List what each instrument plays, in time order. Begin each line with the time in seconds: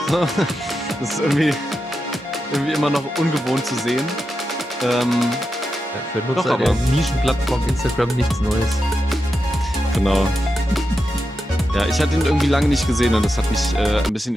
Already playing: grand piano F#3 C#4 D#4 A#4, string section C#4 A#4
0.07 grand piano G#3 C#4 F4 A#4, string section G#3 F4, supersaw synth C#4 G#4 A#4 F5 G#5, soft synth lead F5, kick, snare, closed hi-hat
0.19 soft synth lead F5
0.29 snare, closed hi-hat
0.39 supersaw synth C#4 G#4 A#4 F5 G#5
0.50 kick, snare, closed hi-hat
0.60 soft synth lead F5
0.70 supersaw synth C#4 G#4 A#4 F5 A#5, snare, closed hi-hat
0.89 grand piano G#3 C#4 F4 A#4, supersaw synth C#4 G#4 A#4 F5 G#5, soft synth lead F5, kick, snare, closed hi-hat
1.01 soft synth lead F5
1.11 snare, closed hi-hat
1.22 supersaw synth C#4 G#4 A#4 F5 G#5
1.32 kick, snare, closed hi-hat
1.43 soft synth lead F5
1.52 supersaw synth C#4 G#4 A#4 F5 A#5, string section F4 C5, snare, closed hi-hat
1.71 grand piano G#3 C#4 F4 A#4, supersaw synth C#4 G#4 A#4 F5 G#5, soft synth lead F5, kick, snare, closed hi-hat
1.84 soft synth lead F5
1.93 snare, closed hi-hat
2.04 supersaw synth C#4 G#4 A#4 F5 G#5
2.14 kick, snare, closed hi-hat
2.25 soft synth lead F5
2.34 supersaw synth C#4 G#4 A#4 F5 A#5, snare, closed hi-hat
2.53 grand piano G#3 C#4 F4 A#4, supersaw synth C#4 G#4 A#4 F5 G#5, soft synth lead F5, kick, snare, closed hi-hat
2.66 soft synth lead F5
2.76 snare, closed hi-hat
2.86 supersaw synth C#4 G#4 A#4 F5 G#5
2.96 kick, snare, closed hi-hat
3.07 soft synth lead F5
3.17 supersaw synth C#4 G#4 A#4 F5 A#5, snare, closed hi-hat
3.35 grand piano G#3 C#4 F4 A#4, string section G#3 C#4 F4 A#4, supersaw synth C#4 G#4 A#4 F5 G#5, soft synth lead F5, kick, snare, closed hi-hat
3.48 soft synth lead F5, snare
3.58 snare, closed hi-hat
3.68 supersaw synth C#4 G#4 A#4 F5 G#5, snare
3.76 grand piano G#3 C#4 F4, supersaw synth C#4 G#4 A#4 F5 G#5, soft synth lead F5, kick, snare, closed hi-hat
3.80 grand piano A#4
3.89 soft synth lead F5, snare
3.99 snare, closed hi-hat
4.09 supersaw synth C#4 G#4 A#4 F5 G#5, snare
4.18 grand piano G#3 C#4 F4, supersaw synth C#4 G#4 A#4 F5 G#5, soft synth lead F5, kick, snare, closed hi-hat
4.22 grand piano A#4
4.30 soft synth lead F5, snare
4.40 snare, closed hi-hat
4.50 supersaw synth C#4 G#4 A#4 F5 G#5, snare
4.59 grand piano G#3 C#4 F4 A#4, supersaw synth C#4 G#4 A#4 F5 G#5, soft synth lead F5, kick, snare, closed hi-hat
4.71 soft synth lead F5, snare
4.81 snare, closed hi-hat
4.92 supersaw synth C#4 G#4 A#4 F5 G#5, snare
5.00 string section F#3 D#4, grand piano G#3 C#4 F4 A#4, supersaw synth C#4 G#4 A#4 F5 G#5, soft synth lead F5, kick, snare, closed hi-hat
5.12 soft synth lead F5, snare
5.20 grand piano G#3 C#4 F4, supersaw synth C#4 G#4 A#4 F5 G#5, soft synth lead F5, snare, closed hi-hat
5.24 grand piano A#4
5.33 soft synth lead F5, snare
5.41 grand piano G#3 C#4 F4, supersaw synth C#4 G#4 A#4 F5 G#5, soft synth lead F5, kick, snare, closed hi-hat
5.45 grand piano A#4
5.53 soft synth lead F5, snare
5.62 grand piano G#3 C#4 F4 A#4, supersaw synth C#4 G#4 A#4 F5 G#5, soft synth lead F5, snare, closed hi-hat
5.74 soft synth lead F5, snare
5.84 swell
6.25 high tom
6.36 high tom
6.46 mid tom
6.56 mid tom
6.66 sub bass A#1, string section C#3 G#3 A#3 F4, supersaw synth C#4 G#4 A#4 F5 G#5, synth arpeggio sound G#4, soft synth lead F5, synth pluck G#5, kick, closed hi-hat, crash, sub drop
6.76 soft synth lead F5
6.87 synth arpeggio sound G#4, closed hi-hat
6.97 sub bass A#1, supersaw synth C#4 G#4 A#4 F5 G#5, synth arpeggio sound C#5, synth pluck G#5
7.07 synth arpeggio sound A#5, closed hi-hat
7.17 soft synth lead F5
7.28 sub bass A#1, supersaw synth C#4 G#4 A#4 F5 A#5, synth arpeggio sound G#4, synth pluck A#5, cross-stick, closed hi-hat
7.38 synth arpeggio sound C#5
7.48 synth arpeggio sound G#4, soft synth lead A#5, snare, closed hi-hat
7.69 synth arpeggio sound G#4, kick, closed hi-hat
7.79 sub bass A#1, supersaw synth C#4 G#4 A#4 F5 A#5, synth arpeggio sound C#5, soft synth lead A#5, synth pluck A#5
7.89 synth arpeggio sound A#5, closed hi-hat
8.10 string section C#3 G#3 C5, synth arpeggio sound G#4, cross-stick, closed hi-hat
8.20 sub bass C#2, supersaw synth C#4 G#4 C5 F5 G#5, synth arpeggio sound C#5, synth pluck G#5
8.30 synth arpeggio sound G#4, soft synth lead C#6, kick, closed hi-hat
8.51 synth arpeggio sound G#4, closed hi-hat
8.61 sub bass C#2, supersaw synth C#4 G#4 C5 F5 G#5, synth arpeggio sound C#5, synth pluck G#5
8.71 synth arpeggio sound C6, closed hi-hat
8.82 soft synth lead A#5
8.92 sub bass C#2, supersaw synth C#4 G#4 C5 F5 G#5, synth arpeggio sound G#4, synth pluck G#5, cross-stick, closed hi-hat
9.02 synth arpeggio sound C#5
9.12 synth arpeggio sound G#4, snare, closed hi-hat
9.33 synth arpeggio sound G#4, soft synth lead A#5, kick, closed hi-hat
9.43 sub bass C#2, supersaw synth C#4 G#4 C5 F5 G#5, synth arpeggio sound C#5, synth pluck G#5
9.53 synth arpeggio sound C6, kick, closed hi-hat
9.74 sub bass C#2, supersaw synth C#4 G#4 C5 F5 G#5, synth arpeggio sound G#4, synth pluck G#5, closed hi-hat
9.85 synth arpeggio sound C#5
9.95 sub bass A#1, string section G#3 A#3, supersaw synth C#4 G#4 A#4 F5 G#5, synth arpeggio sound G#4, soft synth lead F5, synth pluck G#5, kick, closed hi-hat
10.05 soft synth lead F5
10.15 synth arpeggio sound G#4, closed hi-hat
10.26 sub bass A#1, supersaw synth C#4 G#4 A#4 F5 G#5, synth arpeggio sound C#5, synth pluck G#5
10.36 synth arpeggio sound A#5, closed hi-hat
10.46 soft synth lead F5
10.56 sub bass A#1, supersaw synth C#4 G#4 A#4 F5 A#5, synth arpeggio sound G#4, synth pluck A#5, cross-stick, closed hi-hat
10.67 synth arpeggio sound C#5
10.77 synth arpeggio sound G#4, soft synth lead A#5, snare, closed hi-hat
10.97 synth arpeggio sound G#4, soft synth lead C#6, kick, closed hi-hat
11.08 sub bass A#1, supersaw synth C#4 G#4 A#4 F5 A#5, synth arpeggio sound C#5, synth pluck A#5
11.18 synth arpeggio sound A#5, closed hi-hat
11.39 synth arpeggio sound G#4, cross-stick, closed hi-hat
11.49 sub bass D#2, supersaw synth C#4 F#4 A#4 D#5 F#5, synth arpeggio sound C#5, synth pluck F#5
11.59 string section F#3 D#4, synth arpeggio sound A#4, kick, closed hi-hat
11.70 soft synth lead C#6
11.80 synth arpeggio sound A#4, closed hi-hat
11.90 sub bass D#2, supersaw synth C#4 F#4 A#4 D#5 F#5, synth arpeggio sound D#5, synth pluck F#5
12.00 synth arpeggio sound C#6, closed hi-hat
12.21 sub bass D#2, supersaw synth C#4 F#4 A#4 D#5 F5, synth arpeggio sound A#4, synth pluck F5, cross-stick, closed hi-hat
12.31 synth arpeggio sound D#5, soft synth lead G#5
12.41 synth arpeggio sound A#4, snare, closed hi-hat
12.62 synth arpeggio sound A#4, kick, closed hi-hat
12.72 sub bass D#2, supersaw synth C#4 F#4 A#4 D#5 F#5, synth arpeggio sound D#5, synth pluck F#5
12.82 synth arpeggio sound C#6, soft synth lead C#6, kick, closed hi-hat
12.93 soft synth lead C#6
13.03 sub bass D#2, supersaw synth C#4 F#4 A#4 D#5 F#5, synth arpeggio sound A#4, synth pluck F#5, closed hi-hat
13.13 synth arpeggio sound D#5, soft synth lead C#6
13.23 sub bass A#1, string section C#3 G#3 F4, supersaw synth C#4 G#4 A#4 F5 G#5, synth arpeggio sound G#4, soft synth lead F5, synth pluck G#5, kick, closed hi-hat
13.34 soft synth lead F5
13.44 synth arpeggio sound G#4, closed hi-hat
13.55 sub bass A#1, supersaw synth C#4 G#4 A#4 F5 G#5, synth arpeggio sound C#5, synth pluck G#5
13.65 synth arpeggio sound A#5, closed hi-hat
13.75 soft synth lead F5
13.85 sub bass A#1, supersaw synth C#4 G#4 A#4 F5 A#5, synth arpeggio sound G#4, synth pluck A#5, cross-stick, closed hi-hat
13.96 synth arpeggio sound C#5
14.06 synth arpeggio sound G#4, soft synth lead A#5, snare, closed hi-hat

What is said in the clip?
das ist irgendwie, irgendwie immer noch ungewohnt zu sehen. Ähm, Für- Für Nutzer Doch, aber- der Nischenplattform Instagram nichts Neues. Genau. ja, ich hatte ihn irgendwie lange nicht gesehen und das hat mich äh, ein bisschen